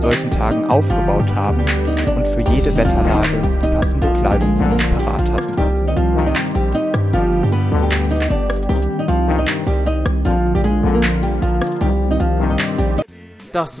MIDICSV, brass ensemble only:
0, 0, Header, 1, 2, 480
1, 0, Start_track
1, 0, Key_signature, -3, "minor"
1, 0, Tempo, 389610
1, 1109, Time_signature, 4, 2, 24, 8
1, 16043, End_track
2, 0, Start_track
2, 0, Title_t, "Brass ensemble"
2, 0, Program_c, 0, 61
2, 3028, Note_on_c, 0, 43, 83
2, 3028, Note_on_c, 0, 48, 89
2, 3028, Note_on_c, 0, 51, 89
2, 3136, Note_off_c, 0, 43, 0
2, 3136, Note_off_c, 0, 48, 0
2, 3136, Note_off_c, 0, 51, 0
2, 3748, Note_on_c, 0, 43, 97
2, 3748, Note_on_c, 0, 51, 116
2, 3749, Note_on_c, 0, 48, 99
2, 4204, Note_off_c, 0, 43, 0
2, 4204, Note_off_c, 0, 51, 0
2, 4205, Note_off_c, 0, 48, 0
2, 4948, Note_on_c, 0, 41, 90
2, 4949, Note_on_c, 0, 46, 79
2, 4949, Note_on_c, 0, 50, 93
2, 5057, Note_off_c, 0, 41, 0
2, 5057, Note_off_c, 0, 46, 0
2, 5057, Note_off_c, 0, 50, 0
2, 5668, Note_on_c, 0, 41, 106
2, 5668, Note_on_c, 0, 46, 97
2, 5668, Note_on_c, 0, 50, 113
2, 6124, Note_off_c, 0, 41, 0
2, 6124, Note_off_c, 0, 46, 0
2, 6124, Note_off_c, 0, 50, 0
2, 6869, Note_on_c, 0, 43, 95
2, 6869, Note_on_c, 0, 48, 83
2, 6869, Note_on_c, 0, 51, 95
2, 6977, Note_off_c, 0, 43, 0
2, 6977, Note_off_c, 0, 48, 0
2, 6977, Note_off_c, 0, 51, 0
2, 7589, Note_on_c, 0, 43, 97
2, 7589, Note_on_c, 0, 48, 103
2, 7589, Note_on_c, 0, 51, 117
2, 8045, Note_off_c, 0, 43, 0
2, 8045, Note_off_c, 0, 48, 0
2, 8045, Note_off_c, 0, 51, 0
2, 8788, Note_on_c, 0, 43, 85
2, 8788, Note_on_c, 0, 47, 87
2, 8788, Note_on_c, 0, 50, 90
2, 8896, Note_off_c, 0, 43, 0
2, 8896, Note_off_c, 0, 47, 0
2, 8896, Note_off_c, 0, 50, 0
2, 9508, Note_on_c, 0, 43, 100
2, 9508, Note_on_c, 0, 47, 91
2, 9508, Note_on_c, 0, 50, 109
2, 9964, Note_off_c, 0, 43, 0
2, 9964, Note_off_c, 0, 47, 0
2, 9964, Note_off_c, 0, 50, 0
2, 10707, Note_on_c, 0, 48, 87
2, 10707, Note_on_c, 0, 51, 90
2, 10708, Note_on_c, 0, 43, 82
2, 10816, Note_off_c, 0, 43, 0
2, 10816, Note_off_c, 0, 48, 0
2, 10816, Note_off_c, 0, 51, 0
2, 11428, Note_on_c, 0, 43, 96
2, 11428, Note_on_c, 0, 48, 102
2, 11428, Note_on_c, 0, 51, 120
2, 11884, Note_off_c, 0, 43, 0
2, 11884, Note_off_c, 0, 48, 0
2, 11884, Note_off_c, 0, 51, 0
2, 12628, Note_on_c, 0, 41, 90
2, 12628, Note_on_c, 0, 46, 80
2, 12628, Note_on_c, 0, 50, 94
2, 12736, Note_off_c, 0, 41, 0
2, 12737, Note_off_c, 0, 46, 0
2, 12737, Note_off_c, 0, 50, 0
2, 13348, Note_on_c, 0, 41, 107
2, 13348, Note_on_c, 0, 46, 98
2, 13348, Note_on_c, 0, 50, 113
2, 13804, Note_off_c, 0, 41, 0
2, 13804, Note_off_c, 0, 46, 0
2, 13804, Note_off_c, 0, 50, 0
2, 14548, Note_on_c, 0, 43, 89
2, 14549, Note_on_c, 0, 48, 86
2, 14549, Note_on_c, 0, 51, 98
2, 14657, Note_off_c, 0, 43, 0
2, 14657, Note_off_c, 0, 48, 0
2, 14657, Note_off_c, 0, 51, 0
2, 15269, Note_on_c, 0, 43, 96
2, 15269, Note_on_c, 0, 48, 102
2, 15269, Note_on_c, 0, 51, 111
2, 15725, Note_off_c, 0, 43, 0
2, 15725, Note_off_c, 0, 48, 0
2, 15725, Note_off_c, 0, 51, 0
2, 16043, End_track
0, 0, End_of_file